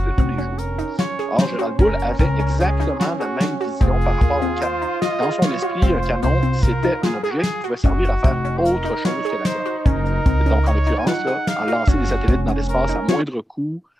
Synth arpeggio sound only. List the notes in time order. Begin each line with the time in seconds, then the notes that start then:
0.18 C4
0.38 C#4
0.78 D#4
0.99 F4
1.19 G#4
1.59 F#4
1.79 C#4
2.19 C4
2.40 C#4
2.80 D#4
3.00 F4
3.20 G#4
3.61 F#4
3.81 C4
4.21 A#3
4.42 C4
4.82 D#4
5.02 F4
5.22 G#4
5.62 F#4
5.83 C4
6.23 A#3
6.43 C4
6.83 D#4
7.04 F4
7.23 G#4
7.64 F#4
7.84 C#4
8.24 C4
8.45 C#4
8.85 D#4
9.05 F4
9.25 G#4
9.66 F#4
9.85 C#4
10.26 C4
10.46 C#4
10.87 D#4
11.07 F4
11.27 G#4
11.68 F#4
11.88 C#4
12.28 C4
12.48 C#4
12.89 D#4
13.09 F4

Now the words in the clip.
de tous les jours. Or, Gérald Bull avait exactement la même vision par rapport au canon. Dans son esprit, un canon, c'était un objet qui pouvait servir à faire autre chose que la guerre. Donc, en l'occurrence, en lancer des satellites dans l'espace à moindre coût,